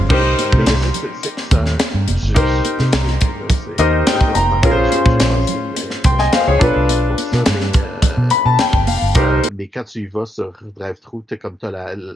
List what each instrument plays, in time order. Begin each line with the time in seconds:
Already playing: grand piano C#4 F4 G#4 C5
0.09 fingered electric bass C2, grand piano D#4 G4 A#4 C5, kick, crash, muted conga
0.39 closed hi-hat, muted conga
0.52 fingered electric bass C3, kick
0.66 fingered electric bass C2, snare, closed hi-hat, high conga
0.81 snare
0.94 closed hi-hat, low conga
1.23 closed hi-hat
1.37 snare
1.51 fingered electric bass D#2, kick, closed hi-hat, muted conga, low conga
1.66 snare
1.79 snare, closed hi-hat, high conga
1.94 fingered electric bass G2
2.08 fingered electric bass F1, closed hi-hat, high conga
2.22 fingered electric bass G1
2.34 fingered electric bass C2, grand piano D#4 G4 A#4 C5, kick, closed hi-hat, muted conga
2.65 closed hi-hat, muted conga
2.79 fingered electric bass C3, snare
2.93 fingered electric bass C2, snare, closed hi-hat, high conga
3.07 snare
3.21 kick, closed hi-hat, low conga
3.50 kick, closed hi-hat, low conga
3.78 fingered electric bass D#2, grand piano D#4 G4 A#4 C5 D#5, closed hi-hat, muted conga
4.07 grand piano G5, snare, closed hi-hat, high conga
4.21 kick
4.35 fingered electric bass F1, grand piano A#5, closed hi-hat, high conga
4.63 fingered electric bass A#1, grand piano C#4 F4 G#4 A#4, kick, closed hi-hat, muted conga
4.71 grand piano C5
4.92 closed hi-hat, muted conga
5.06 fingered electric bass A#2, kick
5.20 fingered electric bass A#1, snare, closed hi-hat, high conga
5.47 closed hi-hat, low conga
5.76 closed hi-hat, muted conga
5.90 snare
6.04 fingered electric bass C2, grand piano G5 C6, kick, closed hi-hat, muted conga, low conga
6.19 grand piano D#5 G#5, snare
6.33 grand piano C5 F5, snare, closed hi-hat, high conga
6.47 fingered electric bass C#2, grand piano G#4 C#5
6.59 fingered electric bass B1, grand piano D4 F4 A4 B4, kick, closed hi-hat, high conga
6.76 fingered electric bass C2
6.89 fingered electric bass B1, closed hi-hat, muted conga
7.18 closed hi-hat, muted conga
7.32 fingered electric bass B2, snare
7.46 fingered electric bass G2, snare, closed hi-hat, high conga
7.60 snare
7.73 kick, closed hi-hat, low conga
8.02 kick, closed hi-hat, muted conga, low conga
8.17 fingered electric bass B2
8.30 grand piano B5, closed hi-hat, muted conga
8.45 fingered electric bass B2, grand piano A5
8.59 grand piano G5, snare, closed hi-hat, high conga
8.73 fingered electric bass G1, kick
8.87 fingered electric bass F1, grand piano F5, open hi-hat, high conga
9.02 fingered electric bass G1
9.15 fingered electric bass C2, grand piano D#4 G4 A#4 C5, kick, closed hi-hat, muted conga
9.44 closed hi-hat, muted conga